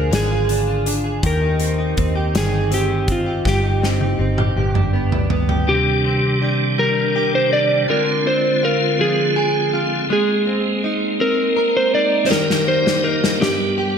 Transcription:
Already playing: fingered electric bass D2, clean electric guitar F3 D4 F4 G#4, electric slide guitar A#4
0.11 fingered electric bass G#1, clean electric guitar D3 G#4, electric slide guitar G#4, snare, closed hi-hat
0.30 clean electric guitar F4
0.49 clean electric guitar D4, closed hi-hat
0.68 clean electric guitar F4
0.86 clean electric guitar D4, closed hi-hat
1.04 clean electric guitar G#4
1.23 fingered electric bass D#2, clean electric guitar D#3 G4, electric slide guitar A#4, kick, closed hi-hat
1.41 clean electric guitar D#4
1.60 clean electric guitar C4, closed hi-hat
1.78 clean electric guitar D#4
1.97 fingered electric bass D#2, clean electric guitar C4, kick, closed hi-hat
2.15 clean electric guitar G4
2.34 fingered electric bass G1, clean electric guitar D#3, electric slide guitar G#4, snare, closed hi-hat
2.53 clean electric guitar D#4
2.71 clean electric guitar C4, electric slide guitar G4, closed hi-hat
2.89 clean electric guitar D#4
3.08 clean electric guitar C4, electric slide guitar F4, kick, closed hi-hat
3.26 clean electric guitar G4
3.45 fingered electric bass G1, clean electric guitar G2 G4, electric slide guitar G4, kick, snare
3.63 clean electric guitar D#4
3.82 clean electric guitar C4, snare
4.00 clean electric guitar D#4, high tom
4.19 fingered electric bass G1, clean electric guitar C4
4.38 clean electric guitar G4, mid tom
4.56 fingered electric bass G1, clean electric guitar G2 G4
4.74 clean electric guitar D4, mid tom
4.93 clean electric guitar B3
5.12 clean electric guitar D4, floor tom
5.30 clean electric guitar B3, floor tom
5.49 clean electric guitar G4, floor tom
5.67 tonewheel organ C3 D#3 G3 D4, clean electric guitar C3, electric slide guitar G4
6.05 clean electric guitar C4
6.42 clean electric guitar D4
6.78 clean electric guitar G3, electric slide guitar A#4
7.16 clean electric guitar G4
7.35 electric slide guitar C5
7.52 clean electric guitar D4, electric slide guitar D5
7.88 tonewheel organ D3 G#3 C4 F4, clean electric guitar D3, electric slide guitar A#4
8.26 clean electric guitar C4, electric slide guitar C5
8.63 clean electric guitar F4, electric slide guitar A#4
8.99 clean electric guitar F3, electric slide guitar G#4
9.36 clean electric guitar G#4
9.73 clean electric guitar F4
10.09 tonewheel organ G#3 A#3, clean electric guitar G#3
10.13 electric slide guitar G#4
10.47 clean electric guitar C4
10.84 clean electric guitar D#4
11.20 clean electric guitar C4, electric slide guitar A#4
11.57 clean electric guitar A#4
11.77 electric slide guitar C5
11.94 clean electric guitar D#4, electric slide guitar D5
12.26 tonewheel organ D#3 D#4 A#4, electric slide guitar C5
12.30 clean electric guitar D#3, tonewheel organ G4, electric slide guitar A#4, snare
12.50 snare
12.67 clean electric guitar A#3, electric slide guitar C5
12.87 snare
13.04 clean electric guitar D#4, electric slide guitar A#4
13.24 snare
13.40 clean electric guitar G2, tonewheel organ G3 B3 D4, electric slide guitar G4, snare
13.78 clean electric guitar G4

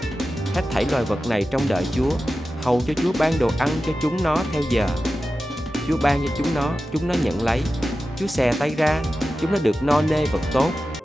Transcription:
Already playing: analog synth pad F3 D4 G4
0.02 clean electric guitar A4, kick, closed hi-hat, tambourine, muted conga
0.11 snare
0.20 detuned saw bass D#2, clean electric guitar G4, snare, closed hi-hat, tambourine
0.28 snare, tambourine
0.36 detuned saw bass G2, clean electric guitar G4, closed hi-hat, high conga
0.45 snare, tambourine, muted conga
0.54 detuned saw bass D#2, kick, closed hi-hat, tambourine
0.63 closed hi-hat
0.71 kick, snare, closed hi-hat, tambourine, high conga
0.80 tambourine
0.89 snare, closed hi-hat, tambourine
0.97 snare, high conga
1.06 closed hi-hat, tambourine
1.23 closed hi-hat, tambourine
1.33 muted conga
1.41 kick, closed hi-hat, tambourine
1.58 detuned saw bass G2, snare, closed hi-hat, tambourine
1.67 snare, tambourine, muted conga
1.76 detuned saw bass A#1, snare, closed hi-hat
1.80 snare, closed hi-hat
1.84 snare, closed hi-hat, tambourine
1.92 detuned saw bass D#2, kick, closed hi-hat, tambourine
2.02 snare
2.10 kick, snare, closed hi-hat, tambourine, high conga
2.19 tambourine, muted conga
2.27 snare, closed hi-hat, tambourine
2.37 high conga
2.45 closed hi-hat, tambourine
2.62 closed hi-hat, tambourine
2.71 snare
2.80 kick, closed hi-hat, tambourine, muted conga
2.88 snare
2.97 snare, closed hi-hat, tambourine
3.06 snare, tambourine
3.14 detuned saw bass D#1, snare, closed hi-hat, high conga
3.23 snare, closed hi-hat, tambourine, muted conga
3.32 detuned saw bass A#1, analog synth pad D3 C4 A5, clean electric guitar A#4, kick, closed hi-hat, tambourine
3.40 closed hi-hat
3.49 kick, snare, closed hi-hat, tambourine, high conga
3.58 tambourine
3.66 snare, closed hi-hat, tambourine
3.75 snare, high conga
3.84 clean electric guitar C5, closed hi-hat, tambourine
4.01 closed hi-hat, tambourine
4.10 muted conga
4.18 kick, closed hi-hat, tambourine
4.35 detuned saw bass D2, clean electric guitar D5, snare, closed hi-hat, tambourine
4.44 snare, tambourine, muted conga
4.53 detuned saw bass F1, clean electric guitar C5, closed hi-hat
4.62 tambourine
4.70 detuned saw bass A#1, kick, closed hi-hat, tambourine
4.79 snare
4.88 kick, snare, closed hi-hat, tambourine, high conga
4.96 tambourine, muted conga
5.05 snare, closed hi-hat, tambourine
5.14 high conga
5.22 clean electric guitar D#5, closed hi-hat, tambourine
5.40 clean electric guitar D5, closed hi-hat, tambourine
5.49 snare
5.57 kick, closed hi-hat, tambourine, muted conga
5.66 snare
5.74 detuned saw bass A#1, clean electric guitar D5, snare, closed hi-hat, tambourine
5.83 snare, tambourine
5.91 detuned saw bass D2, closed hi-hat, high conga
6.01 snare, tambourine, muted conga
6.09 detuned saw bass A#1, analog synth pad G4, clean electric guitar C5, kick, closed hi-hat, tambourine
6.18 closed hi-hat
6.27 kick, snare, closed hi-hat, tambourine, high conga
6.35 tambourine
6.44 snare, closed hi-hat, tambourine
6.53 snare, high conga
6.61 clean electric guitar A4, closed hi-hat, tambourine
6.79 closed hi-hat, tambourine
6.88 muted conga
6.96 kick, closed hi-hat, tambourine
7.13 detuned saw bass D2, snare, closed hi-hat, tambourine
7.22 snare, tambourine, muted conga
7.31 detuned saw bass F1, closed hi-hat
7.39 tambourine
7.48 detuned saw bass A#1, kick, closed hi-hat, tambourine
7.57 snare
7.65 kick, snare, closed hi-hat, tambourine, high conga
7.74 tambourine, muted conga
7.82 snare, closed hi-hat, tambourine
7.92 high conga
8.00 closed hi-hat, tambourine
8.17 closed hi-hat, tambourine
8.26 snare
8.35 detuned saw bass A#1, kick, closed hi-hat, tambourine, muted conga
8.43 snare
8.52 snare, closed hi-hat, tambourine
8.60 snare, tambourine
8.69 closed hi-hat, high conga
8.78 snare, tambourine, muted conga
8.86 detuned saw bass D#2, analog synth pad F3 D4, clean electric guitar G4, kick, closed hi-hat, tambourine
8.95 closed hi-hat
9.04 kick, snare, closed hi-hat, tambourine, high conga
9.13 tambourine
9.21 snare, closed hi-hat, tambourine
9.30 snare, high conga
9.38 clean electric guitar A#4, closed hi-hat, tambourine
9.55 closed hi-hat, tambourine
9.65 muted conga
9.73 kick, closed hi-hat, tambourine
9.90 detuned saw bass G2, clean electric guitar D5, snare, closed hi-hat, tambourine
9.99 snare, tambourine, muted conga
10.08 detuned saw bass A#1, clean electric guitar C5, closed hi-hat
10.17 tambourine
10.25 detuned saw bass D#2, clean electric guitar A#4, kick, closed hi-hat, tambourine
10.34 snare
10.42 clean electric guitar D5, kick, snare, closed hi-hat, tambourine, high conga
10.51 tambourine, muted conga
10.60 clean electric guitar C5, snare, closed hi-hat, tambourine
10.69 high conga
10.77 closed hi-hat, tambourine
10.94 clean electric guitar A#4, closed hi-hat, tambourine

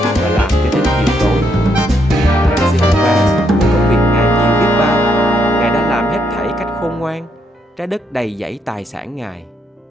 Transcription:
Already playing: upright bass G#2, saxophone section C4 F4 G#4 D5
0.03 trumpet section D4 A#4 C5 G#5, snare, ride
0.15 upright bass F2, saxophone section G#3 D4 F4 C5, kick, snare, ride
0.37 saxophone section G#3 D4 F4 A#4, muted upright bass stroke, kick
0.49 upright bass D2, saxophone section F3 C4 D4 G#4, kick, hi-hat pedal, ride
0.72 grand piano D#3 G3 A#3 C4 D4, saxophone section G#3 D4 F4 C5, ride
0.84 upright bass C2, saxophone section G3 C4 D#4 A#4, trumpet section D#4 A#4 C5 G5, kick, snare, ride
1.07 saxophone section D#3 A#3 C4 G4, snare, ride
1.19 upright bass A#1, grand piano D#3 G3 A#3 C4 D4, hi-hat pedal
1.40 trombone section C3 D#3 A3, saxophone section G3 C4 D#4 A4
1.53 upright bass A1, high tom
1.66 high tom
1.75 trumpet section F4 A4 D#5 G5, high tom
1.88 upright bass C2, snare, hi-hat pedal
2.10 grand piano D#3 G3 A#3 D4 G4, kick, crash
2.23 upright bass D#2, trombone section A#2 D3 G3, trumpet section A#3 D4 G4, kick
2.45 trombone section D3 G3 A#3, trumpet section G3 D4 D#4 A#4, kick
2.57 upright bass F2, trumpet section G#3 D4 F4 C5, trombone section C4, kick, hi-hat pedal, ride
2.79 trombone section G3 A#3 D4, trumpet section A#3 D#4 G4 D5, ride
2.91 upright bass G2, trombone section G3 A#3 D#4, trumpet section A#3 G4 D5 D#5, kick, ride
3.03 snare
3.15 snare
3.26 upright bass D#2, hi-hat pedal, high tom
3.38 high tom
3.49 grand piano A#2 F3 G#3 C4 D4 G5, high tom
3.59 upright bass A#1, grand piano A#2 F3 G#3 C4 D4 G#4, trombone section A#2 F3 G#3 D4, trumpet section G#4 D5 F5, kick, crash
3.63 trumpet section A#5
3.83 cymbal swell
3.95 grand piano A#4
4.02 grand piano D5
4.19 grand piano A#5
4.29 grand piano D6
4.40 grand piano G6
4.51 grand piano A#6

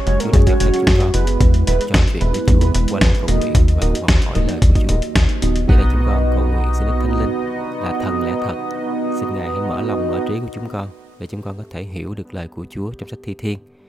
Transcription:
Already playing: soft synth lead C#5
0.07 analog synth bass F#1, analog polysynth G#3 C#4 F#4 C#5, closed hi-hat
0.20 soft synth lead A#4, closed hi-hat
0.33 analog synth bass F#2, soft synth lead G#4, kick, closed hi-hat
0.47 analog polysynth G#3 C#4 F#4 C#5, soft synth lead F#4, kick, closed hi-hat
0.60 analog synth bass F#1, analog polysynth G#3 C#4 F#4 C#5, closed hi-hat
0.74 closed hi-hat
0.87 analog synth bass F#2, soft synth lead F#4, kick, snare, closed hi-hat
1.00 closed hi-hat
1.14 analog synth bass F#1, analog polysynth G#3 B3 E4 B4, closed hi-hat
1.27 closed hi-hat
1.41 analog synth bass E2, kick, closed hi-hat
1.54 closed hi-hat
1.67 analog synth bass E1, analog polysynth G#3 B3 E4 B4, closed hi-hat
1.81 closed hi-hat
1.94 analog synth bass E2, kick, snare, closed hi-hat
2.08 closed hi-hat
2.21 analog synth bass E1, analog polysynth G#3 B3 E4 B4, closed hi-hat
2.34 closed hi-hat
2.48 analog synth bass E2, kick, closed hi-hat
2.61 analog polysynth G#3 B3 E4 B4, closed hi-hat
2.74 analog synth bass E1, analog polysynth G#3 B3 E4 B4, closed hi-hat
2.88 closed hi-hat
3.01 analog synth bass E2, kick, snare, closed hi-hat
3.15 closed hi-hat
3.28 analog synth bass E1, analog polysynth A#3 D#4 F#4 D#5, closed hi-hat
3.42 closed hi-hat
3.55 analog synth bass D#2, kick, closed hi-hat
3.68 closed hi-hat
3.81 analog synth bass D#1, analog polysynth A#3 D#4 F#4 D#5, closed hi-hat
3.95 closed hi-hat
4.08 analog synth bass D#2, kick, snare, closed hi-hat
4.22 closed hi-hat
4.35 analog synth bass D#1, analog polysynth A#3 D#4 F#4 D#5, closed hi-hat
4.49 closed hi-hat
4.62 analog synth bass D#2, kick, closed hi-hat
4.75 analog polysynth A#3 D#4 F#4 D#5, kick, closed hi-hat
4.89 analog synth bass D#1, analog polysynth A#3 D#4 F#4 D#5, closed hi-hat
5.02 closed hi-hat
5.15 analog synth bass D#2, kick, snare, closed hi-hat
5.29 closed hi-hat
5.42 analog synth bass D#1, analog polysynth B3 D#4 F#4 D#5, closed hi-hat
5.56 closed hi-hat
5.69 analog synth bass B1, analog polysynth B3 D#4 F#4 D#5, kick

